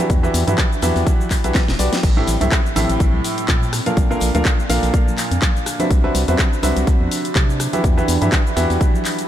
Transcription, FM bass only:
0.10 E2
0.34 E2
0.47 G2
0.82 E2
0.96 E2
1.44 B1
1.68 E1
1.79 B1
2.03 A1
2.28 A1
2.41 C2
2.76 A1
2.89 A1
3.00 A1
3.14 C2
3.49 A#2
3.97 A#1
4.21 A#1
4.35 D2
4.70 A#1
4.83 A#1
5.31 F2
5.91 C2
6.15 C2
6.28 E2
6.63 C2
6.77 C2
6.87 C2
7.01 E2
7.36 C3
7.84 E2
8.08 E2
8.22 G2
8.57 E2
8.70 E2

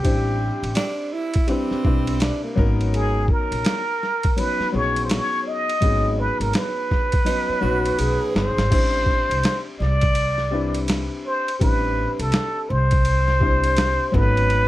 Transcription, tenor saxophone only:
0.76 D4
1.13 E4
1.49 C4
2.21 D4
2.43 A#3
7.26 D#4
7.61 F#4
7.98 G#4

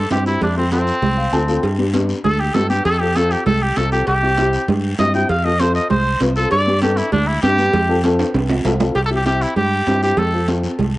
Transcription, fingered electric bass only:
0.11 G2
0.41 F2
1.02 C2
1.33 D2
1.63 G2
2.25 D2
2.55 G2
2.85 F2
3.46 C2
3.77 C2
4.07 C2
4.68 G2
4.99 G2
5.29 F2
5.91 C2
6.21 C2
6.52 G2
7.12 D2
7.43 G2
7.73 F2
8.34 C2
8.65 C2
8.95 C2
9.56 G2
9.87 G2
10.17 F2
10.79 C2

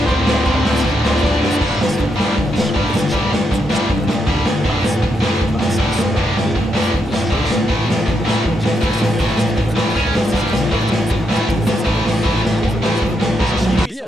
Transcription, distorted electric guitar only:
0.08 D2 A2 D3
0.25 D2 A2 D3
0.45 D2 A2 D3
0.64 D2 A2 D3
0.82 D2 A2 D3
1.02 D2 A2 D3
1.21 D2 A2 D3
1.40 D2 A2 D3
1.58 G2 D3 G3
1.80 G2 D3
1.98 G2 D3
2.16 G2 D3 G3
2.35 G2 D3
2.53 G2 D3
2.74 G2 D3 G3
2.94 G2 D3
3.12 G2 D3 G3
3.31 G2 D3
3.51 G2 D3
3.69 G2 D3 G3
3.89 G2 D3
4.08 G2 D3
4.27 G2 D3 G3
4.46 G2 D3
4.64 D2 A2 D3
4.83 D2 A2
5.02 D2 A2
5.20 D2 A2 D3
5.40 D2 A2
5.59 D2 A2
5.78 D2 A2 D3
5.97 D2 A2
6.16 D2 A2 D3
6.36 D2 A2
6.55 D2 A2
6.73 D2 A2 D3
6.92 D2 A2
7.12 D2 A2
7.30 D2 A2 D3
7.49 D2 A2
7.68 A2 E3 A3
7.88 A2 E3
8.06 A2 E3
8.25 A2 E3 A3
8.43 A2 E3
8.63 A2 E3
8.81 A2 E3 A3
9.00 A2 E3
9.20 A2 E3 A3
9.38 A2 E3
9.57 A2 E3
9.75 A2 E3 A3
9.94 C#3 G#3 C#4
10.12 C#3 G#3
10.32 G2 D3 G3
10.51 G2 D3
10.71 A2 E3 A3
10.90 A2 E3
11.10 A2 E3
11.29 A2 E3 A3
11.48 A2 E3
11.67 A2 E3
11.84 A2 E3 A3
12.05 A2 E3
12.23 A2 E3 A3
12.42 A2 E3
12.63 A2 E3
12.82 A2 E3 A3
13.02 A2 E3
13.20 A2 E3
13.39 B2 F#3 B3
13.58 B2 F#3
13.77 A2 E3 A3

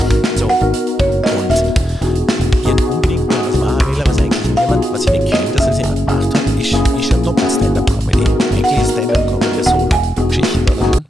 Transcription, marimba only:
0.49 F#5
1.00 C#5
1.24 D#5
1.50 E5
4.57 F5
5.07 C#5
5.32 D#5
5.60 E5
8.64 F#5
9.09 D5
9.16 D#5
9.66 F#5
9.93 G#5

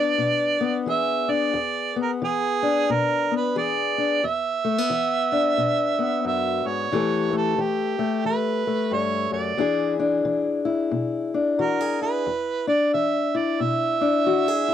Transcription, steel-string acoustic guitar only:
Already playing: E3 B3 D4
0.18 B2
0.61 B3
0.86 E3 G#4
1.29 D4
1.53 E2
1.96 B3
2.22 E3
2.63 D4
2.90 B2
3.31 B3
3.56 E3 G#4
3.98 D4
4.24 E2
4.65 A3
4.78 B3
4.90 E3
5.32 D4
5.58 B2
5.99 B3
6.25 F#2
6.66 G#2
6.91 A2 E3 A3 G4 A4
7.33 A3
7.58 E3
7.99 A3
8.25 E3
8.67 A3
8.91 G2
9.32 F#2
9.57 E2 E3 D4 E4 G#4
9.99 D4
10.25 E3
10.65 E4
10.91 B2
11.34 D4
11.59 E3 F#4
11.81 G#4
12.02 E4
12.26 E2
12.67 D4
12.94 E3
13.35 E4
13.60 B2
14.01 D4
14.26 E3 F#4
14.48 G#4
14.68 E4

